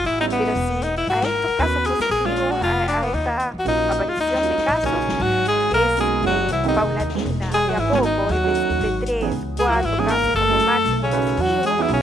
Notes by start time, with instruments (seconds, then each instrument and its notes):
0.04 upright bass A1, tenor saxophone E4, open hi-hat
0.20 grand piano G3 B3 C#4 E4, tenor saxophone D#4
0.30 tenor saxophone B3, closed hi-hat
0.45 open hi-hat
0.56 upright bass E1, open hi-hat
0.82 tenor saxophone D#4, closed hi-hat
0.96 tenor saxophone E4, open hi-hat
1.07 upright bass G#1, tenor saxophone F#4, open hi-hat
1.22 tenor saxophone A#4, snare, ride
1.48 muted upright bass stroke, open hi-hat
1.58 upright bass D#2, grand piano A#3 B3 C#4 F#4, tenor saxophone B4, open hi-hat
1.84 tenor saxophone G#4, closed hi-hat
1.99 tenor saxophone A#4, muted upright bass stroke, snare, open hi-hat
2.10 upright bass A#1, tenor saxophone G#4, open hi-hat
2.25 grand piano G#3 A#3 D4 F4, tenor saxophone F4
2.36 closed hi-hat
2.51 tenor saxophone F#4, open hi-hat
2.61 upright bass F1, tenor saxophone F4, open hi-hat
2.88 tenor saxophone D4, closed hi-hat
3.03 tenor saxophone B3, open hi-hat
3.13 upright bass D#2, tenor saxophone D#4, open hi-hat
3.40 closed hi-hat
3.54 upright bass E2
3.59 tenor saxophone F#4
3.65 upright bass A#1, grand piano F#3 A#3 C#4 F4, tenor saxophone D#4, open hi-hat
3.91 closed hi-hat
4.09 tenor saxophone F4
4.17 upright bass D#2, tenor saxophone D#4, open hi-hat
4.26 snare
4.35 snare
4.43 grand piano F#3 A#3 C#4 F4, closed hi-hat
4.57 muted upright bass stroke, snare, open hi-hat
4.68 upright bass A#1, open hi-hat
4.83 trombone C#3, grand piano F#3 A#3 C#4 D#4, tenor saxophone C#4, kick, ride
5.08 upright bass G1, snare
5.20 upright bass G#1, trombone F#3, tenor saxophone F#4, kick, crash
5.45 trombone G#3, tenor saxophone G#4, closed hi-hat
5.60 open hi-hat
5.70 upright bass B1, trombone A#3, tenor saxophone A#4, open hi-hat
5.97 trombone G#3, grand piano A#3 B3 C#4 D#4 F#4, tenor saxophone G#4, closed hi-hat
6.22 upright bass F#1, trombone F#3, grand piano G#3 A3 C#4 E4 F#4, open hi-hat
6.27 tenor saxophone F#4
6.48 upright bass C2, trombone E3, closed hi-hat
6.52 tenor saxophone E4
6.63 trombone D#3, grand piano A3 B3 C4 D#4 G4, open hi-hat
6.68 tenor saxophone D#4
6.74 upright bass F1, open hi-hat
6.99 upright bass D#2, closed hi-hat
7.09 snare
7.15 grand piano G#3 A#3 B3 D#4 G#4, snare
7.25 upright bass E1, open hi-hat
7.41 snare
7.51 trombone G#3, tenor saxophone G#4, closed hi-hat
7.66 trombone F#3, tenor saxophone F#4, open hi-hat
7.77 upright bass G#1, trombone E3, tenor saxophone E4, open hi-hat
7.92 trombone C#3, grand piano G#3 A#3 B3 D#4 F#4, tenor saxophone C#4, snare
8.03 trombone D#3, tenor saxophone D#4, closed hi-hat
8.29 upright bass D#2, trombone F#3, tenor saxophone F#4, open hi-hat
8.44 grand piano F#3 A3 C#4 D#4 F#4
8.55 closed hi-hat
8.69 upright bass D#2, open hi-hat
8.80 upright bass G#1, open hi-hat
9.06 closed hi-hat
9.21 grand piano E3 B3 C#4 D#4 G#4, open hi-hat
9.31 upright bass C#2, open hi-hat
9.57 trombone G#3, tenor saxophone G#4, closed hi-hat
9.67 trombone E3, tenor saxophone E4
9.72 trombone F#3, tenor saxophone F#4, open hi-hat
9.82 upright bass G#1, trombone E3, tenor saxophone E4, open hi-hat
9.98 grand piano E3 B3 C#4 D#4 G#4, trombone G#3, tenor saxophone G#4
10.08 trombone A#3, tenor saxophone A#4, closed hi-hat
10.23 kick, open hi-hat
10.34 upright bass F#1, trombone A3, tenor saxophone A4, open hi-hat
10.49 grand piano F#3 A3 C#4 E4 G#4
10.59 upright bass F#2, closed hi-hat
10.85 upright bass B1, open hi-hat
11.02 trombone C#3, tenor saxophone C#4
11.11 grand piano F#3 A3 C#4 D#4 B4, closed hi-hat
11.27 open hi-hat
11.37 upright bass E2, trombone F#3, open hi-hat
11.41 tenor saxophone F#4
11.63 trombone G#3, tenor saxophone G#4, closed hi-hat
11.78 trombone E3, grand piano F#3 B3 D#4 E4 G#4, open hi-hat
11.82 tenor saxophone E4
11.88 upright bass B1, trombone C#3, open hi-hat
11.93 tenor saxophone C#4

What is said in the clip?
Pero si a estos casos positivos, a esta aparición de casos, es eh, paulatina, de a poco, es decir, de tres, cuatro casos como máximo positivos,